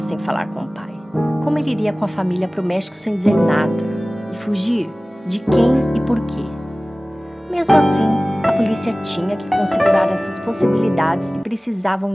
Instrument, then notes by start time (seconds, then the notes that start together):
upright piano
Already playing: G#2 D#3 F3 C4 A#4
1.14 D#3 A#3 G#4
3.26 A2 E3
3.31 G3 C4
3.37 B4
5.47 D2 D3 F#3
5.51 E4 C5
7.68 G2 D3 F#3 B3 A4 G5
8.44 E5
9.52 F#5
9.71 E5
9.80 D5
9.86 E5
9.94 D5
10.60 C#3 F#3 B4